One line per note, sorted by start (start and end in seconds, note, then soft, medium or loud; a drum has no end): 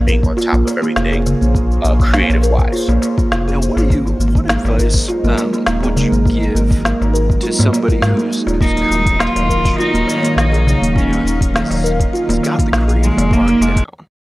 0.00 0.31 A#1 medium
0.00 5.21 A#3 medium
0.00 3.91 F4 medium
0.00 5.13 G#4 medium
0.00 8.61 C5 medium
0.07 0.23 A#4 medium
0.07 kick medium
0.07 shaker medium
0.23 kick loud
0.23 shaker soft
0.37 0.51 F4 medium
0.37 darbuka ka medium
0.37 shaker soft
0.44 3.90 C#5 medium
0.52 0.63 A#1 loud
0.52 0.66 A#3 medium
0.52 shaker soft
0.67 darbuka tek medium
0.67 shaker medium
0.82 1.10 A#3 medium
0.82 darbuka tek soft
0.82 shaker soft
0.96 1.34 F1 medium
0.96 snare loud
0.96 shaker soft
1.11 1.25 G#4 medium
1.11 darbuka ka medium
1.11 shaker soft
1.26 darbuka ka soft
1.26 darbuka tek soft
1.26 darbuka dum medium
1.26 shaker medium
1.41 1.78 A#1 medium
1.41 1.53 A#3 medium
1.41 shaker soft
1.54 1.83 A#3 medium
1.54 kick loud
1.54 shaker soft
1.71 shaker soft
1.84 2.22 A#1 loud
1.84 2.12 A#3 medium
1.84 shaker medium
2.00 kick loud
2.00 shaker soft
2.13 2.42 A#3 medium
2.13 snare loud
2.13 shaker soft
2.29 2.66 A#1 medium
2.29 darbuka tek medium
2.29 shaker soft
2.43 2.58 A#4 medium
2.43 shaker medium
2.59 kick loud
2.59 shaker soft
2.73 2.87 F4 medium
2.73 shaker soft
2.88 2.98 A#1 loud
2.88 3.01 A#3 medium
2.88 darbuka tek medium
2.88 shaker soft
3.02 darbuka tek medium
3.02 shaker medium
3.17 3.46 A#3 loud
3.17 kick loud
3.17 shaker soft
3.31 3.69 F1 medium
3.31 snare loud
3.31 shaker soft
3.47 3.60 G#4 medium
3.47 shaker soft
3.62 shaker medium
3.76 4.13 G#1 medium
3.76 3.90 A#3 medium
3.76 darbuka ka medium
3.76 darbuka tek medium
3.76 shaker soft
3.90 8.61 G#3 medium
3.90 4.19 A#3 medium
3.90 kick loud
3.90 shaker soft
3.95 13.85 D#4 medium
4.07 darbuka tek soft
4.07 shaker soft
4.11 10.35 A#4 medium
4.19 4.58 G#1 loud
4.19 4.48 A#3 medium
4.19 shaker medium
4.35 kick loud
4.35 shaker soft
4.44 13.32 F#3 medium
4.50 4.78 A#3 medium
4.50 snare loud
4.50 shaker soft
4.64 5.02 G#1 medium
4.64 darbuka tek medium
4.64 shaker soft
4.78 4.94 A#4 medium
4.78 kick medium
4.78 shaker medium
4.94 kick loud
4.94 shaker soft
5.08 5.23 F4 medium
5.08 darbuka ka medium
5.08 shaker soft
5.24 5.34 G#1 loud
5.24 5.37 A#3 medium
5.24 shaker soft
5.38 darbuka tek medium
5.38 shaker medium
5.53 5.81 A#3 loud
5.53 darbuka tek soft
5.53 shaker soft
5.67 6.05 D#1 medium
5.67 snare medium
5.67 shaker soft
5.83 5.96 G#4 medium
5.83 darbuka ka medium
5.83 shaker soft
5.96 darbuka ka soft
5.96 darbuka tek soft
5.96 darbuka dum medium
5.96 shaker medium
6.12 6.49 G#1 medium
6.12 6.25 A#3 medium
6.12 shaker soft
6.26 6.54 A#3 medium
6.26 kick loud
6.26 shaker soft
6.43 shaker soft
6.54 6.93 G#1 loud
6.54 6.83 A#3 medium
6.54 shaker medium
6.71 kick loud
6.71 shaker soft
6.85 7.13 A#3 medium
6.85 snare medium
6.85 shaker soft
7.01 7.37 G#1 medium
7.01 darbuka tek medium
7.01 shaker soft
7.13 7.29 A#4 medium
7.13 shaker medium
7.29 kick loud
7.29 shaker soft
7.43 7.57 F4 medium
7.43 shaker soft
7.59 7.69 G#2 loud
7.59 7.72 A#3 medium
7.59 darbuka tek medium
7.59 shaker soft
7.73 darbuka tek medium
7.73 shaker medium
7.88 8.01 A#4 medium
7.88 kick loud
7.88 shaker soft
8.02 8.13 G#2 medium
8.02 8.16 G#3 medium
8.02 snare loud
8.02 shaker soft
8.17 8.30 A#3 loud
8.17 shaker soft
8.33 shaker medium
8.47 8.84 D#1 medium
8.47 8.55 F4 medium
8.47 darbuka ka medium
8.47 darbuka tek medium
8.47 shaker soft
8.61 13.33 D#3 medium
8.61 8.75 A#3 medium
8.61 9.20 D#4 loud
8.61 kick loud
8.61 shaker soft
8.77 9.18 A#3 medium
8.77 open hi-hat soft
8.77 darbuka tek soft
8.77 shaker soft
8.90 9.28 D#1 medium
8.90 shaker medium
9.06 kick loud
9.06 open hi-hat medium
9.06 shaker soft
9.15 13.32 C#5 medium
9.19 9.48 A#3 medium
9.19 9.78 F4 loud
9.19 snare medium
9.19 shaker soft
9.36 9.73 D#1 medium
9.36 13.85 F5 medium
9.36 open hi-hat soft
9.36 darbuka tek medium
9.36 shaker soft
9.49 9.64 A#4 medium
9.49 kick medium
9.49 shaker medium
9.65 kick loud
9.65 open hi-hat soft
9.65 shaker soft
9.78 10.33 D#4 loud
9.78 9.93 F4 medium
9.78 darbuka ka medium
9.78 shaker soft
9.94 10.04 D#1 loud
9.94 10.07 A#3 medium
9.94 open hi-hat soft
9.94 shaker soft
10.08 darbuka tek medium
10.08 shaker medium
10.23 10.51 A#3 medium
10.23 open hi-hat soft
10.23 darbuka tek soft
10.23 shaker soft
10.36 10.75 A#1 medium
10.36 10.92 D#4 medium
10.36 snare medium
10.36 shaker soft
10.53 10.66 G#4 medium
10.53 open hi-hat soft
10.53 darbuka ka medium
10.53 shaker soft
10.67 darbuka ka soft
10.67 darbuka tek soft
10.67 darbuka dum medium
10.67 shaker medium
10.82 11.19 D#1 medium
10.82 10.95 A#3 medium
10.82 open hi-hat soft
10.82 shaker soft
10.96 11.10 A#3 medium
10.96 11.51 C#4 medium
10.96 kick loud
10.96 shaker soft
11.11 11.53 A#3 medium
11.11 open hi-hat soft
11.11 shaker soft
11.25 11.63 D#1 loud
11.25 shaker medium
11.41 kick loud
11.41 open hi-hat medium
11.41 shaker soft
11.54 11.83 A#3 medium
11.54 snare medium
11.54 shaker soft
11.70 12.08 D#1 medium
11.70 open hi-hat soft
11.70 darbuka tek medium
11.70 shaker soft
11.84 11.99 A#4 medium
11.84 shaker medium
12.00 kick loud
12.00 open hi-hat soft
12.00 shaker soft
12.14 12.28 F4 medium
12.14 shaker soft
12.29 12.39 D#1 loud
12.29 12.43 A#3 medium
12.29 open hi-hat soft
12.29 darbuka tek medium
12.29 shaker soft
12.43 darbuka tek medium
12.43 shaker medium
12.59 12.87 A#3 loud
12.59 kick loud
12.59 open hi-hat medium
12.59 shaker soft
12.72 13.10 A#1 medium
12.72 snare medium
12.72 shaker soft
12.88 13.01 G#4 medium
12.88 open hi-hat soft
12.88 shaker soft
13.03 13.34 G#3 loud
13.03 shaker medium
13.17 13.55 F1 medium
13.17 13.30 A#3 medium
13.17 open hi-hat medium
13.17 darbuka ka medium
13.17 darbuka tek medium
13.17 shaker soft
13.31 13.85 F3 medium
13.31 13.45 A#3 medium
13.31 13.63 A#3 loud
13.31 kick loud
13.31 shaker soft
13.47 13.85 A#3 medium
13.47 open hi-hat soft
13.47 darbuka tek soft
13.47 shaker soft
13.60 13.85 F1 medium
13.60 13.85 G#3 loud
13.60 shaker medium
13.76 kick medium
13.76 open hi-hat medium
13.76 shaker soft